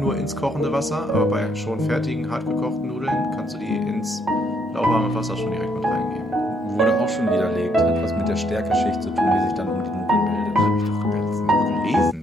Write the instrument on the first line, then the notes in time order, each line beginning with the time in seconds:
grand piano
Already playing: D#2 D#5
0.06 G3
0.60 A#3 D#4
1.09 C#5
1.14 G#2 B4
1.79 D#3
2.46 B3 D#4
3.08 B3 D#4 G#5
3.70 G#3
4.27 B3 D#4 A#5
4.84 B1 B5
5.37 A3
5.84 B3 G#5
6.32 D#4 F#5
6.79 B3 C#5
7.27 A3 D#5
7.74 E2 E5
8.24 G#3
8.71 B3 F#5
9.18 E4 G#5
9.27 F#5
9.31 G#5
9.67 B3
10.09 G#3 A#5
10.56 G#2 B5
11.04 G#3
11.49 B3 D#4 A#5
11.94 E2 G#5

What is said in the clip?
nur ins kochende Wasser. Aber bei schon fertigen, hart gekochten Nudeln kannst du die ins lauwarme Wasser schon direkt mit reingeben. Wurde auch schon widerlegt. Hat was mit der Stärkeschicht zu tun, die sich dann um die Nudeln bildet. Habe ich doch letztens noch gelesen,